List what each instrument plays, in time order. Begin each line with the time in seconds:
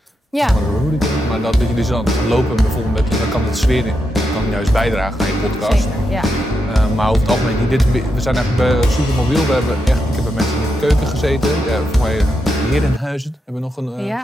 0.48 picked electric bass D2, kick, open hi-hat
1.01 picked electric bass D2, snare, open hi-hat
1.53 picked electric bass D2, kick, open hi-hat
1.81 picked electric bass D2
2.04 picked electric bass C2, snare, open hi-hat
2.32 picked electric bass D2
2.58 picked electric bass D2, kick, open hi-hat
2.86 picked electric bass D2
2.98 kick
3.11 picked electric bass D2, snare, open hi-hat
3.37 picked electric bass D2
3.63 picked electric bass D2, kick, open hi-hat
3.89 picked electric bass D2
4.15 picked electric bass D2, snare, open hi-hat
4.40 picked electric bass F#1
4.67 picked electric bass G1, kick, open hi-hat
5.20 picked electric bass G1, snare, open hi-hat
5.71 picked electric bass G1, kick, open hi-hat
5.98 picked electric bass G1
6.23 picked electric bass E1, snare, open hi-hat
6.50 picked electric bass G1
6.76 picked electric bass G1, kick, open hi-hat
7.02 picked electric bass G1
7.15 kick
7.28 picked electric bass G1, snare, open hi-hat
7.53 picked electric bass G1
7.80 picked electric bass G1, kick, open hi-hat
8.05 picked electric bass G1
8.31 picked electric bass G1, snare
8.46 high tom
8.57 picked electric bass E2, mid tom
8.71 floor tom
8.83 picked electric bass D2, kick, crash
9.09 picked electric bass D2, open hi-hat
9.35 picked electric bass D2, snare, open hi-hat
9.61 picked electric bass D2, open hi-hat
9.87 picked electric bass D2, kick, open hi-hat
10.13 open hi-hat
10.39 picked electric bass D2, snare, open hi-hat
10.64 open hi-hat
10.90 picked electric bass D2, kick, open hi-hat
11.16 picked electric bass D2, open hi-hat
11.42 picked electric bass D2, snare, open hi-hat
11.68 picked electric bass D2, open hi-hat
11.94 picked electric bass D2, kick, open hi-hat
12.20 picked electric bass D2, kick, open hi-hat
12.45 picked electric bass D2, snare, open hi-hat
12.71 picked electric bass C2, open hi-hat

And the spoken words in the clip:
Ja, On the road again. Maar dat, dat je dus dan gaat lopen bijvoorbeeld met, en dan kan dat sfeer kan juist bijdragen aan je podcast. zeker. Ja. Uh, maar over het algemeen, niet. Dit, we zijn echt super mobiel. We hebben echt, ik heb bij mensen in de keuken gezeten. Ja, voor mij Herenhuizen hebben we nog een, eh, Ja.